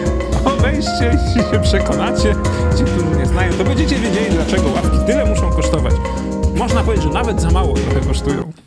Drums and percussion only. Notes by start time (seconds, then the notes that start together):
0.06 kick, shaker
0.20 cross-stick, shaker
0.32 open hi-hat, shaker
0.47 snare, shaker
0.59 kick, shaker
0.74 shaker
0.86 shaker
1.01 shaker
1.12 kick, shaker
1.26 shaker
1.39 cross-stick, shaker
1.53 shaker
1.65 kick, shaker
1.80 cross-stick, shaker
1.92 shaker
2.07 shaker
2.18 kick, shaker
2.33 shaker
2.45 cross-stick, open hi-hat, shaker
2.60 shaker
2.71 kick, shaker
2.86 snare, shaker
2.99 shaker
3.13 shaker
3.25 kick, shaker
3.39 shaker
3.51 snare, shaker
3.66 cross-stick, shaker
3.78 kick, snare, shaker
3.87 snare
3.93 snare, shaker
4.04 snare, shaker
4.13 snare
4.19 snare, shaker
4.31 kick, snare, shaker
4.40 snare
4.46 snare, shaker
4.57 snare, shaker
4.66 snare
4.75 snare
4.84 kick, shaker
4.99 shaker
5.11 shaker
5.26 shaker
5.37 kick, shaker
5.51 shaker
5.64 cross-stick, shaker
5.78 shaker
5.90 kick, shaker
6.05 cross-stick, shaker
6.17 shaker
6.31 shaker
6.43 kick, shaker
6.58 shaker
6.70 cross-stick, open hi-hat, shaker
6.85 shaker
6.96 kick, shaker
7.12 shaker
7.23 shaker
7.38 shaker
7.50 kick, shaker
7.64 shaker
7.76 snare, shaker
7.90 cross-stick, shaker
8.02 kick, shaker
8.17 shaker
8.29 shaker